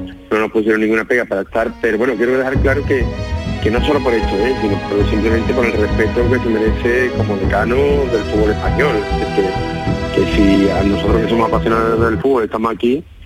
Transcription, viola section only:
X:1
M:4/4
L:1/8
Q:1/4=98
K:G#m
V:1 name="Viola section"
z8 | z4 B A B c | B2 B4 G2 | =G F G2 B G B2 |
=G E4- E G2 |]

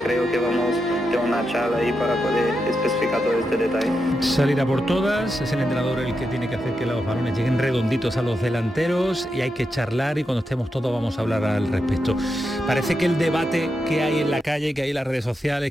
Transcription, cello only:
X:1
M:4/4
L:1/8
Q:1/4=69
K:Fm
V:1 name="Cello"
F3 G A2 c2 | C3 D E2 =E2 | =E2 F4 z D | C3 A =E2 E2 |]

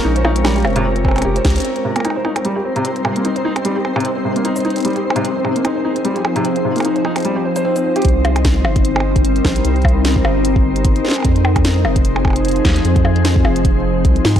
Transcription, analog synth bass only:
X:1
M:4/4
L:1/8
Q:"Swing 16ths" 1/4=150
K:Cphr
V:1 name="Analog synth bass" clef=bass
B,,,3 F,,,3 F,,, D,, | z8 | z8 | z8 |
z8 | C,,3 G,,,4 B,,, | C,,3 G,,,4 z | F,,3 F,,,4 E,, |
F,,3 F,,,3 C,, A,, |]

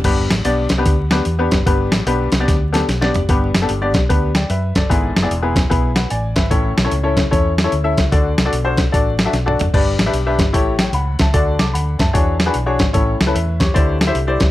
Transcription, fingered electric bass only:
X:1
M:4/4
L:1/8
Q:"Swing" 1/4=149
K:G
V:1 name="Fingered electric bass" clef=bass
G,,, A,,, B,,, C,, D,,2 E,, F,,, | G,,, A,,, B,,, C,, D,,2 B,,, F,,, | G,,, F,,, G,,, B,,, D,,2 F,, G,,, | ^G,,, F,,, E,,,2 B,,,2 A,,, G,,, |
A,,, B,,, ^C,,2 E,,2 D,, C,, | D,, C,, B,,,2 A,,,2 B,,, F,,, | G,,, A,,, B,,, G,,, A,,,2 ^C,, C,, | D,, C,, D,, F,, E,,2 B,,, ^G,,, |
A,,, ^C,, E,,2 D,,2 =C,, ^C,, |]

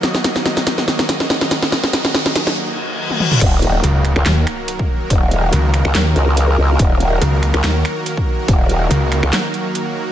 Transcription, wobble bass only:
X:1
M:4/4
L:1/16
Q:"Swing 16ths" 1/4=142
K:Ebm
V:1 name="Wobble bass" clef=bass
z16 | z16 | E,,,4 z3 D,, z8 | E,,,4 z3 D,, z2 D,,4 D,,2 |
E,,,4 z3 D,, z8 | E,,,4 z3 D,, z8 |]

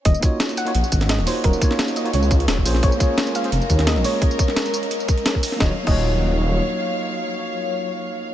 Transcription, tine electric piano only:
X:1
M:4/4
L:1/16
Q:1/4=173
K:Ebm
V:1 name="Tine electric piano"
z2 [B,EFGd]4- [B,EFGd] [B,EFGd] z6 [B,EFGd]2- | [B,EFGd]2 [B,EFGd]4- [B,EFGd] [B,EFGd] z6 [B,DFA=c]2- | [B,DFA=c]2 [B,DFAd]4- [B,DFAd] [B,DFAc] z6 [B,DFAd]2- | [B,DFAd]2 z12 z2 |
[B,EFGd] z2 [B,EFGd]12- [B,EFGd]- | [B,EFGd]16 |]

